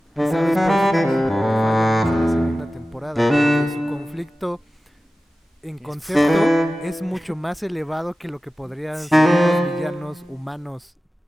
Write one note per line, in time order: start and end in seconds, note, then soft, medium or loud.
0.17 0.33 D3 medium
0.31 0.55 E3 medium
0.55 0.70 F#3 medium
0.69 0.92 G3 medium
0.92 1.06 E3 medium
1.05 1.30 C3 medium
1.29 1.43 G2 medium
1.42 2.05 A2 medium
2.03 2.53 E2 medium
3.16 3.32 A#2 medium
3.30 3.66 D3 medium
6.15 6.30 D3 medium
6.28 6.64 E3 medium
9.12 9.27 D#3 medium
9.26 9.62 F3 medium